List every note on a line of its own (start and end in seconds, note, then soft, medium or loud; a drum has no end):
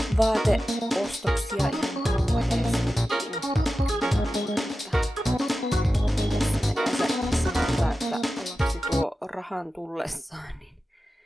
0.12 kick medium
0.22 closed hi-hat medium
0.22 tambourine medium
0.35 0.43 B3 medium
0.35 0.43 D#4 medium
0.35 0.43 F#4 medium
0.35 0.43 A#4 medium
0.35 snare medium
0.35 tambourine soft
0.45 0.53 A#1 loud
0.45 0.58 A#3 medium
0.45 kick loud
0.45 closed hi-hat medium
0.45 tambourine soft
0.58 snare soft
0.68 0.79 A#3 loud
0.68 snare soft
0.68 closed hi-hat medium
0.68 tambourine medium
0.81 0.90 A#3 medium
0.81 tambourine soft
0.91 snare loud
0.91 closed hi-hat medium
0.91 tambourine soft
1.04 snare soft
1.04 tambourine soft
1.13 closed hi-hat medium
1.13 tambourine medium
1.26 1.35 C#4 medium
1.26 1.35 F4 medium
1.26 1.35 G#4 medium
1.26 1.35 A#4 loud
1.26 kick medium
1.26 tambourine soft
1.37 closed hi-hat medium
1.37 tambourine soft
1.50 1.55 A#4 medium
1.50 closed hi-hat soft
1.59 1.68 C#2 medium
1.59 1.71 C#4 loud
1.59 closed hi-hat medium
1.59 tambourine medium
1.73 1.81 D#4 medium
1.73 snare soft
1.73 tambourine soft
1.82 snare loud
1.82 closed hi-hat medium
1.82 tambourine soft
1.96 2.05 C#4 medium
2.05 2.91 A#1 loud
2.05 2.16 G#4 medium
2.05 kick medium
2.05 closed hi-hat medium
2.05 tambourine medium
2.18 kick medium
2.18 tambourine soft
2.28 2.41 A#3 medium
2.28 kick loud
2.28 closed hi-hat medium
2.28 tambourine soft
2.41 snare soft
2.51 2.62 A#3 loud
2.51 snare soft
2.51 closed hi-hat medium
2.51 tambourine medium
2.64 2.73 A#3 medium
2.64 snare soft
2.64 tambourine soft
2.74 snare loud
2.74 closed hi-hat medium
2.74 tambourine soft
2.87 snare medium
2.87 tambourine soft
2.96 3.05 A#1 loud
2.96 closed hi-hat medium
2.96 tambourine medium
3.09 3.18 C#4 medium
3.09 3.18 F4 medium
3.09 3.18 G#4 medium
3.09 3.18 A#4 loud
3.09 tambourine soft
3.19 closed hi-hat medium
3.19 tambourine soft
3.33 3.38 A#4 medium
3.33 closed hi-hat soft
3.42 3.54 C#4 loud
3.42 closed hi-hat medium
3.42 tambourine medium
3.55 3.62 G#1 medium
3.55 3.64 D#4 medium
3.55 kick medium
3.55 tambourine soft
3.66 snare loud
3.66 closed hi-hat medium
3.66 tambourine soft
3.79 3.89 C#4 medium
3.79 kick medium
3.88 4.00 G#4 medium
3.88 closed hi-hat medium
3.88 tambourine medium
4.01 4.10 C#4 medium
4.01 4.10 F4 medium
4.01 4.10 G#4 medium
4.01 4.10 A#4 medium
4.01 snare medium
4.01 tambourine soft
4.11 4.20 G#1 loud
4.11 4.24 G#3 medium
4.11 kick loud
4.11 closed hi-hat medium
4.11 tambourine soft
4.24 snare soft
4.34 4.45 G#3 loud
4.34 snare soft
4.34 closed hi-hat medium
4.34 tambourine medium
4.47 4.56 G#3 medium
4.47 tambourine soft
4.57 snare loud
4.57 closed hi-hat medium
4.57 tambourine soft
4.69 snare soft
4.69 tambourine soft
4.79 closed hi-hat medium
4.79 tambourine medium
4.93 5.01 B3 loud
4.93 5.02 D#4 medium
4.93 5.02 F#4 medium
4.93 5.02 A#4 loud
4.93 kick medium
4.93 tambourine soft
5.02 closed hi-hat medium
5.02 tambourine soft
5.16 5.21 G#4 medium
5.16 closed hi-hat soft
5.25 5.34 B1 medium
5.25 5.37 B3 loud
5.25 closed hi-hat medium
5.25 tambourine medium
5.38 5.48 C#4 medium
5.38 snare soft
5.38 tambourine soft
5.48 snare loud
5.48 closed hi-hat medium
5.48 tambourine soft
5.62 5.72 B3 medium
5.72 6.58 G#1 loud
5.72 5.83 F#4 medium
5.72 kick medium
5.72 closed hi-hat medium
5.72 tambourine medium
5.85 kick medium
5.85 tambourine soft
5.94 6.07 G#3 medium
5.94 kick loud
5.94 closed hi-hat medium
5.94 tambourine soft
6.07 snare soft
6.07 tambourine soft
6.17 6.29 G#3 loud
6.17 snare soft
6.17 closed hi-hat medium
6.17 tambourine medium
6.30 6.39 G#3 medium
6.30 snare soft
6.30 tambourine soft
6.40 snare loud
6.40 closed hi-hat medium
6.40 tambourine soft
6.53 snare medium
6.53 tambourine soft
6.63 6.71 G#1 loud
6.63 closed hi-hat medium
6.63 tambourine medium
6.76 6.85 B3 medium
6.76 6.85 D#4 medium
6.76 6.85 F#4 medium
6.76 6.85 A#4 loud
6.76 tambourine soft
6.86 snare medium
6.86 closed hi-hat medium
6.86 tambourine soft
6.93 snare medium
6.93 closed hi-hat medium
6.99 7.05 G#4 medium
6.99 snare medium
6.99 closed hi-hat medium
6.99 tambourine soft
7.04 snare medium
7.04 closed hi-hat medium
7.09 7.21 B3 medium
7.09 snare loud
7.09 closed hi-hat medium
7.09 tambourine medium
7.21 7.30 D#1 soft
7.21 7.31 B3 medium
7.21 snare soft
7.21 tambourine soft
7.32 7.48 D#1 medium
7.32 snare loud
7.32 closed hi-hat medium
7.32 tambourine soft
7.45 7.50 F#4 loud
7.45 snare soft
7.45 tambourine soft
7.55 7.63 D#1 medium
7.55 7.66 B3 medium
7.55 7.62 B3 medium
7.55 7.66 D#4 medium
7.55 7.66 F#4 medium
7.55 7.66 A#4 loud
7.55 snare medium
7.55 closed hi-hat medium
7.55 tambourine medium
7.62 snare medium
7.62 closed hi-hat medium
7.68 7.74 B1 loud
7.68 snare medium
7.68 closed hi-hat medium
7.68 tambourine soft
7.73 snare medium
7.73 closed hi-hat medium
7.77 7.86 A#1 loud
7.77 7.90 A#3 medium
7.77 kick loud
7.77 closed hi-hat medium
7.77 tambourine soft
7.91 snare soft
8.00 8.12 A#3 loud
8.00 snare soft
8.00 closed hi-hat medium
8.00 tambourine medium
8.13 8.22 A#3 medium
8.13 tambourine soft
8.23 snare loud
8.23 closed hi-hat medium
8.23 tambourine soft
8.36 snare soft
8.36 tambourine soft
8.46 closed hi-hat medium
8.46 tambourine medium
8.59 8.68 C#4 medium
8.59 8.68 F4 medium
8.59 8.68 G#4 medium
8.59 8.68 A#4 loud
8.59 kick medium
8.59 tambourine soft
8.69 closed hi-hat medium
8.69 tambourine soft
8.83 8.88 A#4 medium
8.83 closed hi-hat soft
8.92 9.01 C#2 medium
8.92 9.03 C#4 loud
8.92 closed hi-hat medium
8.92 tambourine medium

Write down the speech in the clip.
vaateostoksia ihan kauheasti, niin kyllä mä luulen, että miten se menee se sanonta, että lapsi tuo rahan tullessaan, niin